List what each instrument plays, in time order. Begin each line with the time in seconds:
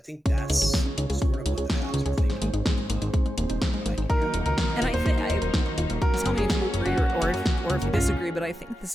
0.26 analog polysynth C#3 C#4 F4 G#4 C#5, synth arpeggio sound C#4, kick, closed hi-hat
0.38 synth arpeggio sound C#4, closed hi-hat
0.50 analog synth bass C#2, synth arpeggio sound D#4, closed hi-hat
0.62 analog synth bass G#1, synth arpeggio sound G#4, closed hi-hat
0.74 synth arpeggio sound C#4, kick, snare, closed hi-hat
0.86 synth arpeggio sound C#4, closed hi-hat
0.98 analog synth bass C#2, synth arpeggio sound D#4, closed hi-hat
1.10 analog synth bass C#2, synth arpeggio sound G#4, closed hi-hat
1.22 synth arpeggio sound C#4, kick, closed hi-hat
1.34 synth arpeggio sound C#4, closed hi-hat
1.46 analog synth bass C#2, synth arpeggio sound D#4, closed hi-hat
1.58 analog synth bass C#2, synth arpeggio sound G#4, closed hi-hat
1.70 analog polysynth C#3 C#4 F4 G#4 C#5, synth arpeggio sound C#4, kick, snare, closed hi-hat
1.82 synth arpeggio sound C#4, closed hi-hat
1.94 analog synth bass C#2, synth arpeggio sound D#4, closed hi-hat
2.06 analog synth bass C#2, synth arpeggio sound G#4, closed hi-hat
2.18 analog polysynth G#2 C4 D#4 G#4 C5, synth arpeggio sound G#3, kick, closed hi-hat
2.30 synth arpeggio sound G#3, snare, closed hi-hat
2.42 analog synth bass G#1, synth arpeggio sound A#3, closed hi-hat
2.54 analog synth bass G#1, synth arpeggio sound D#4, closed hi-hat
2.66 synth arpeggio sound G#3, kick, snare, closed hi-hat
2.78 synth arpeggio sound G#3, closed hi-hat
2.90 analog synth bass G#1, synth arpeggio sound A#3, closed hi-hat
3.02 analog synth bass G#1, synth arpeggio sound D#4, closed hi-hat
3.14 synth arpeggio sound G#3, kick, closed hi-hat
3.26 synth arpeggio sound G#3, closed hi-hat
3.38 analog synth bass D#1, analog polysynth G#2 C4 D#4 G#4 C5, synth arpeggio sound A#3, closed hi-hat
3.50 analog synth bass D#1, synth arpeggio sound D#4, closed hi-hat
3.62 synth arpeggio sound G#3, kick, snare, closed hi-hat
3.74 synth arpeggio sound G#3, closed hi-hat
3.86 analog synth bass G#1, synth arpeggio sound A#3, closed hi-hat
3.98 analog synth bass G#1, synth arpeggio sound D#4, closed hi-hat
4.10 analog polysynth D#3 A#3 D#4 F#4 A#4, string section F#3 A#3 D#4, synth arpeggio sound D#4, grand piano A#4, kick, closed hi-hat
4.22 synth arpeggio sound D#4, closed hi-hat
4.34 analog synth bass D#1, synth arpeggio sound F4, closed hi-hat
4.46 analog synth bass C#2, grand piano A#4, synth arpeggio sound A#4, closed hi-hat
4.58 synth arpeggio sound D#4, kick, snare, closed hi-hat
4.70 synth arpeggio sound D#4, closed hi-hat
4.82 analog synth bass D#1, synth arpeggio sound F4, closed hi-hat
4.94 analog synth bass D#1, synth arpeggio sound A#4, grand piano C5, closed hi-hat
5.06 synth arpeggio sound D#4, kick, closed hi-hat
5.18 synth arpeggio sound D#4, closed hi-hat
5.30 analog synth bass D#1, synth arpeggio sound F4, closed hi-hat
5.42 analog synth bass D#1, synth arpeggio sound A#4, closed hi-hat
5.54 analog polysynth D#3 A#3 D#4 F#4 A#4, synth arpeggio sound D#4, kick, snare, closed hi-hat
5.66 synth arpeggio sound D#4, closed hi-hat
5.78 analog synth bass D#1, synth arpeggio sound F4, closed hi-hat
5.90 analog synth bass D#1, synth arpeggio sound A#4, closed hi-hat
6.02 analog polysynth A#3 C#4 F#4 A#4, string section A#3 C#4, synth arpeggio sound F#4, grand piano A#4, kick, closed hi-hat
6.14 synth arpeggio sound F#4, snare, closed hi-hat
6.26 analog synth bass F#1, synth arpeggio sound G#4, closed hi-hat
6.38 analog synth bass F#1, grand piano G#4, synth arpeggio sound C#5, closed hi-hat
6.50 synth arpeggio sound F#4, kick, snare, closed hi-hat
6.62 synth arpeggio sound F#4, closed hi-hat
6.74 analog synth bass F#1, synth arpeggio sound G#4, closed hi-hat
6.86 analog synth bass F#1, grand piano F#4, synth arpeggio sound C#5, closed hi-hat
6.98 synth arpeggio sound F#4, kick, closed hi-hat
7.10 synth arpeggio sound F#4, closed hi-hat
7.22 analog synth bass F#1, synth arpeggio sound G#4, closed hi-hat
7.34 analog synth bass F#2, synth arpeggio sound C#5, closed hi-hat
7.46 synth arpeggio sound F#4, kick, snare, closed hi-hat
7.58 synth arpeggio sound F#4, closed hi-hat
7.70 analog synth bass C#2, analog polysynth A#3 C#4 F#4 A#4, synth arpeggio sound G#4, closed hi-hat
7.82 analog synth bass F#1, synth arpeggio sound C#5, closed hi-hat
7.94 analog synth bass C#2, string section F3 G#3 C#4, analog polysynth C#4, synth arpeggio sound C#4, grand piano F4, kick, floor tom